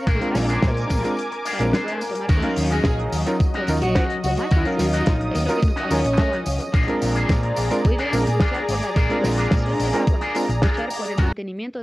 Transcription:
Already playing: A#4
0.06 A#1 D4 G#4 A#4 G#5 D6, kick, closed hi-hat, tambourine
0.20 G#3 C4 D4 F4 A#4, closed hi-hat
0.35 A#1, snare, open hi-hat, tambourine
0.48 D4 G#4 A#4, closed hi-hat, tambourine
0.62 A#2, kick, snare, closed hi-hat, tambourine
0.76 muted clean electric guitar stroke, closed hi-hat
0.90 A#1, kick, open hi-hat, tambourine
1.04 G#3 C4 D4 F4 A#4, muted clean electric guitar stroke, closed hi-hat, tambourine
1.17 closed hi-hat, tambourine
1.31 muted clean electric guitar stroke, closed hi-hat
1.45 D4 G#4 A#4, open hi-hat, tambourine
1.59 A#1 G#3 C4 D4 F4 A#4, closed hi-hat, tambourine
1.73 D4 G#4 C5, snare, closed hi-hat, tambourine
1.88 closed hi-hat
2.01 open hi-hat, tambourine
2.15 closed hi-hat, tambourine
2.29 D#2 F#3 C#4 D#4 F#4 A#4 D#5, kick, closed hi-hat, tambourine, crash
2.42 F#3 C#4 D#4 A#4 F5, closed hi-hat
2.56 D#2, open hi-hat, tambourine
2.70 C#4 D#4 F#4 G#4 A#4, closed hi-hat, tambourine
2.84 A#1 G#4, kick, snare, closed hi-hat, tambourine
2.99 muted clean electric guitar stroke, closed hi-hat
3.12 D#2, open hi-hat, tambourine
3.26 F#3 C#4 D#4 F4 A#4, muted clean electric guitar stroke, closed hi-hat, tambourine
3.40 muted clean electric guitar stroke, kick, closed hi-hat, tambourine
3.54 C#4 D#4 F#4 A#4, closed hi-hat
3.67 D#2 F#3 C#4 D#4 F4 A#4, open hi-hat, tambourine
3.82 A#1 F#4, muted clean electric guitar stroke, closed hi-hat, tambourine
3.95 C#4 D#4 F#4 A#4, kick, snare, closed hi-hat, tambourine
4.10 closed hi-hat
4.24 C#2 F#4, open hi-hat, tambourine
4.37 F#4, muted clean electric guitar stroke, closed hi-hat, tambourine
4.51 D#2 C#4 D#4 F#4 A#4 D#6, kick, closed hi-hat, tambourine
4.65 F#3 C#4 D#4 A#4 F5, closed hi-hat
4.79 D#2, snare, open hi-hat, tambourine
4.93 C#4 D#4 F#4 A#4, closed hi-hat, tambourine
5.06 A#1, kick, snare, closed hi-hat, tambourine
5.20 muted clean electric guitar stroke, closed hi-hat
5.35 D#2, open hi-hat, tambourine
5.48 F#3 C#4 D#4 F4 A#4, muted clean electric guitar stroke, closed hi-hat, tambourine
5.62 muted clean electric guitar stroke, kick, closed hi-hat, tambourine
5.76 C#4 D#4 F#4 A#4, closed hi-hat
5.90 D#2 F#3 C#4 D#4 F4 A#4, open hi-hat, tambourine
6.04 A#1, muted clean electric guitar stroke, closed hi-hat, tambourine
6.17 C#4 D#4 F#4 A#4, kick, snare, closed hi-hat, tambourine
6.33 closed hi-hat
6.46 C#2, open hi-hat, tambourine
6.60 muted clean electric guitar stroke, closed hi-hat, tambourine
6.73 A#1 D4 F4 G#4 A#4 D5 A#5, kick, closed hi-hat, tambourine
6.87 G#3 C4 D4 F4 A#4, closed hi-hat
7.02 A#1, open hi-hat, tambourine
7.15 D4 F4 G#4 C5, closed hi-hat, tambourine
7.29 A#2, kick, snare, closed hi-hat, tambourine
7.43 muted clean electric guitar stroke, closed hi-hat
7.56 A#1, open hi-hat, tambourine
7.71 G#3 C4 D4 F4 A#4, muted clean electric guitar stroke, closed hi-hat, tambourine
7.85 muted clean electric guitar stroke, kick, closed hi-hat, tambourine
7.98 D4 F4 G#4 A#4, closed hi-hat
8.13 A#1 G#3 C4 D4 F4 A#4, open hi-hat, tambourine
8.27 A#2, muted clean electric guitar stroke, closed hi-hat, tambourine
8.40 D4 F4 G#4 A#4, kick, snare, closed hi-hat, tambourine
8.54 closed hi-hat
8.68 G#1, open hi-hat, tambourine
8.82 muted clean electric guitar stroke, closed hi-hat, tambourine
8.96 A#1 D4 F4 G#4 A#4, kick, closed hi-hat, tambourine
9.09 G#3 C4 D4 F4 A#4, closed hi-hat
9.24 A#1, snare, open hi-hat, tambourine
9.38 D4 F4 G#4 A#4, closed hi-hat, tambourine
9.51 A#2, kick, snare, closed hi-hat, tambourine
9.66 muted clean electric guitar stroke, open hi-hat
9.80 A#1, open hi-hat, tambourine
9.93 G#3 C4 D4 F4 A#4, muted clean electric guitar stroke, closed hi-hat, tambourine
10.07 muted clean electric guitar stroke, kick, closed hi-hat, tambourine
10.21 D4 F4 G#4 A#4, closed hi-hat
10.35 G#3 C4 D4 F4 A#4, open hi-hat, tambourine
10.49 A#1, muted clean electric guitar stroke, closed hi-hat, tambourine
10.62 D4 F4 G#4 A#4, kick, snare, closed hi-hat, tambourine
10.77 closed hi-hat
10.90 open hi-hat, tambourine
11.04 muted clean electric guitar stroke, closed hi-hat, tambourine
11.18 F#1 F#3 C#4 F4 F#4 A#4 F5, kick, closed hi-hat, tambourine

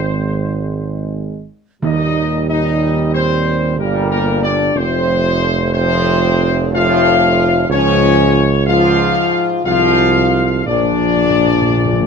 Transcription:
Already playing: G#1 G#2 G#3 C4 C5
1.82 D#2 A#2 D#3 G3 D#4 D#5
2.49 D#4 D#5
3.14 C4 C5
3.76 G1 A#2 G3 A#3 A#4
4.10 A#3 A#4
4.44 D4 D5
4.75 F1 A2 F3 C4 C5
5.73 A2 F3 C4 C5
6.71 A2 F3 F4 F5
7.69 C#2 G#2 F3 C#4 C#5
8.66 G#2 F3 F4 F5
9.65 C2 G#2 F3 F4 F5
10.66 A#1 A#2 F3 D4 D5
10.76 A#2
10.83 A#2
10.91 A#2
11.00 A#2
11.07 A#2
11.15 A#2
11.23 A#2
11.30 A#2
11.38 A#2
11.46 A#2
11.54 A#2
11.62 A#2
11.70 A#2
11.77 A#2
11.85 A#2
11.93 A#2
12.01 A#2

